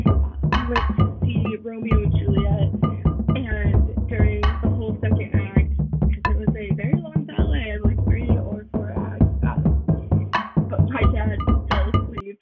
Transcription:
0.06 taiko loud
0.06 taiko low-mid loud
0.06 taiko mid loud
0.06 taiko high medium
0.06 high woodblock soft
0.43 taiko low-mid medium
0.43 taiko mid medium
0.43 taiko high medium
0.52 taiko rim medium
0.52 taiko medium
0.52 taiko high medium
0.52 high woodblock soft
0.54 taiko rim medium
0.76 taiko rim medium
0.76 taiko medium
0.78 taiko rim medium
0.89 taiko high medium
0.98 taiko low-mid loud
0.98 taiko mid medium
0.98 taiko high medium
0.98 high woodblock medium
1.22 taiko low-mid medium
1.22 taiko mid medium
1.22 taiko high medium
1.35 taiko low-mid medium
1.35 taiko mid medium
1.35 taiko high medium
1.45 taiko high medium
1.45 high woodblock soft
1.82 taiko high medium
1.91 taiko medium
1.91 taiko low-mid medium
1.91 taiko mid medium
1.91 taiko high medium
1.91 high woodblock soft
2.05 taiko low-mid medium
2.05 taiko mid medium
2.13 taiko low-mid medium
2.13 taiko mid medium
2.28 taiko low-mid medium
2.28 taiko mid medium
2.28 taiko high medium
2.36 taiko medium
2.36 taiko low-mid medium
2.36 taiko mid medium
2.36 taiko high medium
2.36 high woodblock soft
2.51 taiko low-mid medium
2.51 taiko mid medium
2.60 taiko low-mid medium
2.60 taiko mid medium
2.74 taiko high medium
2.83 taiko low-mid loud
2.83 taiko mid medium
2.83 taiko high medium
2.83 high woodblock medium
3.05 taiko medium
3.05 taiko low-mid loud
3.05 taiko mid loud
3.05 taiko high soft
3.05 high woodblock soft
3.19 taiko high medium
3.28 taiko low-mid medium
3.28 taiko mid loud
3.28 taiko high medium
3.28 high woodblock soft
3.51 taiko medium
3.65 taiko low-mid medium
3.65 taiko mid medium
3.65 taiko high medium
3.74 taiko loud
3.74 taiko low-mid loud
3.74 taiko high medium
3.88 taiko high soft
3.97 taiko low-mid medium
3.97 taiko high medium
4.10 taiko low-mid medium
4.10 taiko high soft
4.19 taiko medium
4.19 taiko low-mid loud
4.19 taiko high medium
4.33 taiko high soft
4.43 taiko rim medium
4.43 taiko medium
4.56 taiko high soft
4.65 taiko low-mid loud
4.65 taiko high medium
4.79 taiko high soft
4.88 taiko low-mid medium
4.88 taiko high medium
5.03 taiko low-mid medium
5.11 taiko low-mid loud
5.11 taiko high medium
5.25 taiko high soft
5.34 taiko low-mid loud
5.34 taiko high medium
5.48 taiko high soft
5.57 taiko loud
5.57 taiko mid loud
5.57 taiko high medium
5.71 taiko high soft
5.79 taiko mid medium
5.79 taiko high medium
5.93 taiko mid medium
5.93 taiko high soft
6.02 taiko medium
6.02 taiko mid loud
6.02 taiko high medium
6.25 taiko rim medium
6.25 taiko medium
6.25 taiko high medium
6.39 taiko high soft
6.47 taiko mid medium
6.47 taiko high medium
6.62 taiko high soft
6.70 taiko mid medium
6.70 taiko high medium
6.84 taiko mid medium
6.93 taiko mid loud
6.93 taiko high medium
7.07 taiko high soft
7.16 taiko mid loud
7.16 taiko high medium
7.31 taiko high soft
7.38 taiko loud
7.38 taiko low-mid loud
7.38 taiko high medium
7.54 taiko high soft
7.75 taiko high soft
7.84 taiko medium
7.84 taiko low-mid medium
7.84 taiko high medium
7.98 taiko low-mid medium
8.07 taiko medium
8.07 taiko low-mid medium
8.07 taiko high medium
8.20 taiko low-mid medium
8.20 taiko high soft
8.29 taiko low-mid loud
8.29 taiko high medium
8.43 taiko high soft
8.52 taiko high medium
8.74 taiko low-mid loud
8.74 taiko high medium
8.89 taiko high soft
8.97 taiko low-mid loud
8.97 taiko high medium
9.12 taiko high soft
9.21 taiko loud
9.21 taiko low-mid loud
9.21 taiko mid loud
9.21 taiko high medium
9.35 taiko high soft
9.43 taiko low-mid medium
9.43 taiko mid medium
9.43 taiko high medium
9.56 taiko low-mid medium
9.56 taiko mid medium
9.56 taiko high soft
9.65 taiko medium
9.65 taiko low-mid loud
9.65 taiko mid loud
9.65 taiko high medium
9.88 taiko low-mid loud
9.88 taiko mid loud
9.88 taiko high medium
10.03 taiko high soft
10.12 taiko low-mid loud
10.12 taiko mid medium
10.12 taiko high medium
10.26 taiko high soft
10.35 taiko rim medium
10.35 taiko high medium
10.57 taiko low-mid loud
10.57 taiko mid loud
10.57 taiko high medium
10.71 taiko high soft
10.79 taiko low-mid loud
10.79 taiko mid loud
10.79 taiko high medium
10.95 taiko high soft
11.01 taiko medium
11.01 taiko low-mid loud
11.01 taiko high medium
11.01 high woodblock medium
11.18 taiko high soft
11.25 taiko low-mid medium
11.25 taiko high medium
11.38 taiko low-mid medium
11.38 taiko high soft
11.38 high woodblock soft
11.48 taiko medium
11.48 taiko low-mid loud
11.48 taiko high medium
11.48 high woodblock soft
11.71 taiko rim medium
11.71 taiko medium
11.71 taiko high medium
11.71 high woodblock soft
11.86 taiko high soft
11.94 taiko low-mid loud
11.94 taiko high medium
11.94 high woodblock medium
12.08 taiko high soft
12.17 taiko low-mid medium

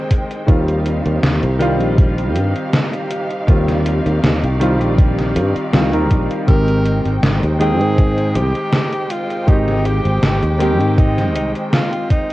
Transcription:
0.00 0.43 D#3 medium
0.00 0.44 G#3 medium
0.00 0.44 C4 medium
0.00 12.32 D#4 medium
0.00 0.45 G4 loud
0.00 3.44 C5 medium
0.00 0.44 G5 medium
0.11 kick medium
0.11 closed hi-hat loud
0.31 closed hi-hat soft
0.46 1.00 D#2 loud
0.46 1.56 D#3 medium
0.46 1.56 G3 medium
0.46 1.57 C4 medium
0.46 1.57 F4 medium
0.46 6.44 G4 medium
0.46 6.44 F5 medium
0.46 kick loud
0.46 closed hi-hat medium
0.68 closed hi-hat soft
0.86 closed hi-hat medium
1.06 1.20 D#2 medium
1.06 closed hi-hat soft
1.23 1.40 D#2 medium
1.23 snare loud
1.23 closed hi-hat medium
1.43 1.81 C2 loud
1.43 closed hi-hat soft
1.59 3.43 D#3 medium
1.59 3.44 G3 medium
1.59 3.44 C4 medium
1.59 3.45 F4 loud
1.59 closed hi-hat loud
1.81 2.36 A#1 medium
1.81 closed hi-hat soft
1.98 kick loud
1.98 closed hi-hat medium
2.18 closed hi-hat soft
2.36 2.53 G2 loud
2.36 closed hi-hat loud
2.56 closed hi-hat soft
2.73 snare loud
2.73 closed hi-hat medium
2.93 closed hi-hat soft
3.11 closed hi-hat medium
3.31 closed hi-hat soft
3.47 4.00 D#2 medium
3.47 4.56 D#3 medium
3.47 4.56 G3 medium
3.47 4.57 C4 medium
3.47 4.57 F4 medium
3.47 6.45 D5 medium
3.47 kick loud
3.47 closed hi-hat medium
3.68 snare soft
3.68 closed hi-hat soft
3.86 closed hi-hat medium
4.06 4.20 D#2 medium
4.06 closed hi-hat soft
4.23 4.40 D#2 medium
4.23 snare loud
4.23 closed hi-hat medium
4.43 4.81 C2 medium
4.43 closed hi-hat soft
4.60 5.69 D#3 medium
4.60 5.70 G3 medium
4.60 5.70 C4 medium
4.60 5.71 F4 loud
4.60 closed hi-hat medium
4.81 5.37 A#1 medium
4.81 closed hi-hat soft
4.98 kick loud
4.98 closed hi-hat medium
5.18 snare soft
5.18 closed hi-hat soft
5.36 5.52 G2 loud
5.36 closed hi-hat medium
5.56 muted fretless electric bass stroke soft
5.56 closed hi-hat soft
5.72 5.94 C2 medium
5.72 5.88 D#3 medium
5.72 5.88 G3 medium
5.72 5.88 C4 medium
5.72 5.89 F4 medium
5.72 snare loud
5.72 closed hi-hat medium
5.92 6.11 D#2 medium
5.92 6.43 D#3 medium
5.92 6.44 G3 medium
5.92 6.44 C4 medium
5.92 6.44 A#4 medium
5.92 closed hi-hat soft
6.11 6.27 A#1 medium
6.11 kick medium
6.11 closed hi-hat medium
6.31 closed hi-hat soft
6.46 7.00 G#1 loud
6.46 7.56 D#3 medium
6.46 7.56 G#3 medium
6.46 12.32 G#3 medium
6.46 7.57 C4 medium
6.46 7.57 G4 medium
6.46 7.19 A#4 loud
6.46 12.32 C5 medium
6.46 12.32 G5 medium
6.46 kick loud
6.46 closed hi-hat medium
6.68 closed hi-hat soft
6.86 closed hi-hat medium
7.06 7.20 G#1 medium
7.06 closed hi-hat soft
7.23 7.40 G#1 medium
7.23 snare loud
7.23 closed hi-hat medium
7.43 7.81 D#2 loud
7.43 closed hi-hat soft
7.59 9.43 D#3 medium
7.59 9.44 G#3 medium
7.59 9.44 C4 medium
7.59 8.38 G#4 loud
7.59 9.45 G5 loud
7.59 closed hi-hat medium
7.81 8.37 G#2 loud
7.81 closed hi-hat soft
7.98 kick loud
7.98 closed hi-hat medium
8.18 closed hi-hat soft
8.36 8.52 C2 loud
8.36 9.12 G4 loud
8.36 closed hi-hat medium
8.56 closed hi-hat soft
8.73 snare loud
8.73 closed hi-hat medium
8.93 closed hi-hat soft
9.10 9.50 F4 loud
9.10 closed hi-hat medium
9.31 closed hi-hat soft
9.47 10.00 G#1 loud
9.47 10.56 D#3 medium
9.47 10.56 G#3 medium
9.47 10.57 C4 medium
9.47 9.88 D#4 loud
9.47 10.57 G4 medium
9.47 kick loud
9.47 closed hi-hat medium
9.68 snare soft
9.68 closed hi-hat soft
9.85 10.60 G4 loud
9.85 closed hi-hat medium
10.05 10.20 G#1 medium
10.05 closed hi-hat soft
10.23 10.40 G#1 medium
10.23 snare loud
10.23 closed hi-hat medium
10.43 10.80 D#2 loud
10.43 closed hi-hat soft
10.59 12.32 D#3 medium
10.59 12.32 G#3 medium
10.59 12.32 C4 medium
10.59 11.00 G4 loud
10.59 12.32 G4 loud
10.59 closed hi-hat medium
10.80 11.35 G#2 medium
10.80 closed hi-hat soft
10.98 11.35 D#4 loud
10.98 kick loud
10.98 closed hi-hat medium
11.18 snare soft
11.18 closed hi-hat soft
11.35 11.52 C2 loud
11.35 11.52 D#4 medium
11.35 closed hi-hat medium
11.55 closed hi-hat soft
11.73 12.08 F4 loud
11.73 snare loud
11.73 closed hi-hat medium
11.93 closed hi-hat soft
12.10 12.32 D#4 loud
12.10 kick medium
12.10 closed hi-hat medium

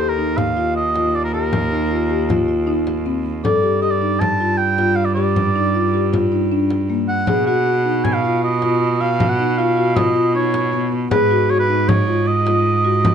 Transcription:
0.00 3.46 D#2 medium
0.00 0.13 G4 medium
0.00 0.11 C5 medium
0.09 0.39 A#4 medium
0.18 0.46 D#4 medium
0.37 0.76 F5 medium
0.37 frame drum soft
0.57 0.84 F4 medium
0.57 frame drum soft
0.76 1.17 D#5 medium
0.94 1.22 F4 medium
0.94 frame drum soft
1.15 1.24 D5 medium
1.15 frame drum soft
1.24 1.33 A#4 medium
1.34 1.61 G4 medium
1.34 2.45 A#4 medium
1.34 frame drum soft
1.53 frame drum soft
1.72 1.86 D#4 medium
1.72 frame drum soft
1.91 2.05 F4 medium
2.10 2.24 G4 medium
2.29 2.43 F4 medium
2.29 frame drum soft
2.48 2.62 F4 medium
2.48 frame drum soft
2.67 2.95 D#4 medium
2.87 frame drum soft
3.06 3.33 C4 medium
3.06 frame drum soft
3.26 frame drum soft
3.44 7.29 G2 medium
3.44 3.58 A4 medium
3.44 3.80 D5 medium
3.44 frame drum medium
3.63 3.77 G4 medium
3.63 frame drum soft
3.82 3.96 G4 medium
3.82 3.92 D#5 medium
3.91 4.22 D5 medium
4.02 4.29 D#4 medium
4.20 4.59 A5 medium
4.20 frame drum soft
4.40 4.68 F4 medium
4.40 frame drum soft
4.58 4.97 G5 medium
4.78 5.06 F4 medium
4.78 frame drum soft
4.96 5.07 F5 medium
4.96 frame drum soft
5.05 5.14 D5 medium
5.15 5.44 G4 medium
5.15 6.27 D5 medium
5.15 frame drum soft
5.36 frame drum soft
5.56 5.69 D#4 medium
5.75 5.88 F4 medium
5.94 6.07 G4 medium
5.94 frame drum soft
6.13 6.26 F4 medium
6.13 frame drum soft
6.32 6.46 D#4 medium
6.32 frame drum soft
6.52 6.79 D4 medium
6.71 frame drum soft
6.90 7.17 A#3 medium
7.08 7.44 F#5 medium
7.08 frame drum soft
7.27 11.13 B2 medium
7.27 7.42 G#4 medium
7.27 frame drum soft
7.47 7.61 F#4 medium
7.47 8.06 F#5 medium
7.47 frame drum soft
7.66 7.80 F#4 medium
7.85 8.13 D#4 medium
8.04 8.15 G#5 medium
8.04 frame drum soft
8.14 8.43 F5 medium
8.23 8.51 F4 medium
8.23 frame drum soft
8.44 9.03 D#5 medium
8.62 8.90 F4 medium
8.62 frame drum soft
8.82 frame drum soft
9.01 9.28 F#4 medium
9.01 9.31 F5 medium
9.01 frame drum soft
9.20 frame drum medium
9.29 9.59 F#5 medium
9.39 9.53 D#4 medium
9.39 frame drum soft
9.58 9.72 F4 medium
9.58 9.98 F5 medium
9.77 9.91 F#4 medium
9.96 10.10 F4 medium
9.96 10.35 D#5 medium
9.96 frame drum medium
10.15 10.29 F4 medium
10.15 frame drum soft
10.35 10.62 D#4 medium
10.35 10.89 C#5 medium
10.54 frame drum soft
10.73 11.01 B3 medium
10.73 frame drum soft
10.92 frame drum soft
11.11 13.15 G#2 medium
11.11 11.25 G#4 medium
11.11 11.52 B4 medium
11.11 frame drum medium
11.31 11.45 F#4 medium
11.31 frame drum soft
11.50 11.63 F#4 medium
11.50 11.59 C#5 medium
11.60 11.90 B4 medium
11.69 11.97 D#4 medium
11.89 12.29 C#5 medium
11.89 frame drum medium
12.07 12.35 F4 medium
12.07 frame drum soft
12.27 13.15 D#5 medium
12.46 12.73 F4 medium
12.46 frame drum soft
12.66 frame drum soft
12.85 13.12 F#4 medium
12.85 frame drum soft
13.05 frame drum medium

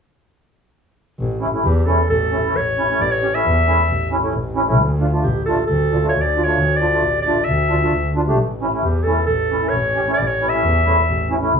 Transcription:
1.19 1.46 A1 medium
1.41 1.47 C#4 medium
1.41 1.47 E4 medium
1.52 1.64 A3 soft
1.52 1.64 C#4 soft
1.52 1.64 E4 soft
1.64 1.91 E2 medium
1.64 1.87 G4 medium
1.86 1.97 A3 medium
1.86 1.98 C#4 medium
1.86 1.98 E4 medium
1.86 2.09 A4 medium
2.09 2.36 A1 medium
2.09 2.58 A4 medium
2.31 2.37 C#4 medium
2.31 2.38 E4 medium
2.43 2.54 A3 medium
2.43 2.55 C#4 soft
2.43 2.55 E4 medium
2.55 2.81 A1 medium
2.55 3.03 C#5 medium
2.78 2.83 C#4 medium
2.78 2.83 E4 medium
2.89 3.00 A3 medium
2.89 3.00 C#4 medium
2.89 3.00 E4 medium
3.00 3.26 A1 medium
3.00 3.13 D5 medium
3.11 3.36 C#5 medium
3.22 3.27 C#4 medium
3.22 3.28 G4 medium
3.34 3.44 A3 medium
3.34 3.45 C#4 soft
3.34 3.45 E4 medium
3.34 4.24 E5 medium
3.45 3.72 E2 medium
3.67 3.78 A3 medium
3.67 3.78 C#4 medium
3.67 3.78 E4 medium
3.89 4.16 A1 medium
4.11 4.17 C#4 medium
4.11 4.17 E4 medium
4.22 4.33 A3 medium
4.22 4.33 C#4 medium
4.22 4.34 E4 medium
4.34 4.80 A1 medium
4.55 4.61 C#4 medium
4.55 4.62 E4 medium
4.67 4.78 A3 medium
4.67 4.79 C#4 medium
4.67 4.79 E4 medium
4.78 5.05 D2 loud
5.00 5.06 D4 medium
5.00 5.07 F4 medium
5.13 5.24 A3 medium
5.13 5.24 D4 soft
5.13 5.24 F4 medium
5.23 5.51 A1 medium
5.23 5.44 G4 medium
5.46 5.58 A3 medium
5.46 5.58 D4 medium
5.46 5.58 F4 medium
5.46 5.66 A4 medium
5.66 5.96 D2 medium
5.66 6.09 A4 medium
5.92 5.97 D4 medium
5.92 5.98 F4 medium
6.02 6.14 A3 soft
6.02 6.14 D4 soft
6.02 6.14 F4 medium
6.09 6.23 C#5 medium
6.14 6.41 D2 medium
6.21 6.45 D5 medium
6.36 6.42 D4 medium
6.36 6.42 F4 medium
6.44 6.58 A3 medium
6.44 6.58 D4 medium
6.44 6.58 F4 medium
6.44 6.78 C#5 medium
6.57 6.85 D2 medium
6.76 7.22 D5 medium
6.80 6.86 D4 medium
6.80 6.87 F4 medium
6.92 7.03 A3 medium
6.92 7.03 D4 soft
6.92 7.04 F4 medium
7.02 7.30 A1 medium
7.22 7.37 A3 medium
7.22 7.46 D5 medium
7.27 7.38 D4 medium
7.27 7.38 F4 medium
7.44 7.75 D2 medium
7.44 8.14 E5 medium
7.69 7.75 D4 medium
7.69 7.76 F4 medium
7.81 7.93 A3 medium
7.81 7.93 D4 soft
7.81 7.94 F4 medium
7.93 8.39 D2 medium
8.15 8.21 D4 medium
8.15 8.22 F4 medium
8.27 8.38 A3 medium
8.27 8.38 D4 medium
8.27 8.39 G4 medium
8.37 8.65 A1 medium
8.61 8.66 C#4 medium
8.61 8.67 E4 medium
8.73 8.84 A3 medium
8.73 8.84 C#4 medium
8.73 8.84 E4 medium
8.82 9.10 E2 medium
8.82 9.05 G4 medium
9.04 9.17 A3 medium
9.04 9.17 C#4 medium
9.04 9.18 E4 medium
9.04 9.26 A4 medium
9.26 9.55 A1 medium
9.26 9.71 A4 medium
9.51 9.56 C#4 medium
9.51 9.57 E4 medium
9.61 9.73 A3 soft
9.61 9.73 C#4 soft
9.61 9.73 E4 soft
9.69 10.00 A1 medium
9.69 10.13 C#5 medium
9.95 10.01 C#4 medium
9.95 10.01 G4 medium
10.06 10.18 A3 medium
10.06 10.18 C#4 medium
10.06 10.19 E4 medium
10.14 10.29 D5 medium
10.18 10.45 A1 medium
10.27 10.51 C#5 medium
10.40 10.46 C#4 medium
10.40 10.47 E4 medium
10.50 10.64 A3 medium
10.50 11.40 E5 medium
10.54 10.64 C#4 soft
10.54 10.64 E4 medium
10.63 10.90 E2 medium
10.85 10.97 A3 medium
10.85 10.97 C#4 medium
10.85 10.97 E4 medium
11.08 11.35 A1 medium
11.31 11.36 C#4 medium
11.31 11.36 E4 medium
11.41 11.52 A3 medium
11.41 11.53 C#4 medium
11.41 11.53 E4 medium
11.52 11.59 C#2 medium

